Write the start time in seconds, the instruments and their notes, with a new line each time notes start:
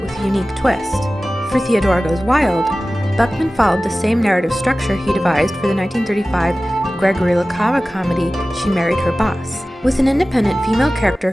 0.05 upright bass C2, nylon-string guitar C3, mandolin A4
0.15 mandolin A4
0.22 mandolin A4
0.29 mandolin A4
0.34 nylon-string guitar C4 E4 G4, mandolin A4
0.41 mandolin A4
0.50 mandolin A4
0.58 mandolin A4
0.63 nylon-string guitar C4 E4 G4, mandolin A4
0.73 mandolin A4
0.79 mandolin A4
0.92 upright bass G2, nylon-string guitar G3, mandolin C5
1.22 nylon-string guitar C4 E4 G4, mandolin D5
1.51 upright bass C3, nylon-string guitar C4 E4 G4, mandolin C5
1.80 upright bass C2, nylon-string guitar G3, mandolin G4
2.11 nylon-string guitar C4 E4 G4
2.40 nylon-string guitar C4 E4 G4, mandolin A4
2.71 upright bass G2, nylon-string guitar G3, mandolin G4
2.81 mandolin G4
2.87 mandolin G4
2.95 mandolin G4
3.00 nylon-string guitar C4 E4 G4, mandolin G4
3.12 mandolin G4
3.20 mandolin G4
3.25 mandolin A4
3.31 upright bass C3, nylon-string guitar C4 E4 G4, mandolin G4
3.60 upright bass F2, nylon-string guitar F3, mandolin A4
3.91 nylon-string guitar C4 F4 A4
4.20 nylon-string guitar C4 F4 A4
4.48 upright bass C2, nylon-string guitar C3, mandolin C5
4.79 nylon-string guitar C4 F4 A4, mandolin D5
5.08 upright bass F3, nylon-string guitar C4 F4 A4, mandolin C5
5.35 upright bass F2, nylon-string guitar C3, mandolin D5
5.64 mandolin C5
5.68 nylon-string guitar C4 F4 A4
5.94 nylon-string guitar C4 F4, mandolin G4
5.98 nylon-string guitar A4
6.25 upright bass C2, nylon-string guitar C3, mandolin A4
6.33 mandolin A4
6.40 mandolin A4
6.47 mandolin A4
6.56 nylon-string guitar C4 F4 A4, mandolin A4
6.62 mandolin A4
6.69 mandolin A4
6.84 upright bass F3, nylon-string guitar C4 F4 A4, mandolin G4
7.15 upright bass F2, nylon-string guitar F3, mandolin A4
7.21 mandolin A4
7.28 mandolin A4
7.35 mandolin A4
7.43 nylon-string guitar F4 G4 A4, mandolin A4
7.49 mandolin A4
7.57 mandolin A4
7.76 nylon-string guitar F4 G4 A4
8.03 upright bass C2, nylon-string guitar C3, mandolin C5
8.34 nylon-string guitar F4 G4 A4, mandolin D5
8.40 mandolin D5
8.50 mandolin D5
8.57 mandolin D5
8.63 upright bass F3, nylon-string guitar F4 G4 A4, mandolin D5
8.72 mandolin D5
8.79 mandolin D5
8.91 upright bass F2, nylon-string guitar C3, mandolin C5
9.24 nylon-string guitar F4 G4 A4
9.53 nylon-string guitar F4 G4 A4
9.83 upright bass C2, nylon-string guitar C3
10.14 nylon-string guitar F4 G4 A4
10.43 upright bass C2, nylon-string guitar F4 G4 A4, mandolin A4
10.73 upright bass A#1, nylon-string guitar A#3, mandolin A#4
11.05 nylon-string guitar F4 A#4 C#5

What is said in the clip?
with a unique twist. For Theodora Goes Wild, Buchman followed the same narrative structure he devised for the 1935 Gregory La Cava comedy She Married Her Boss, with an independent female character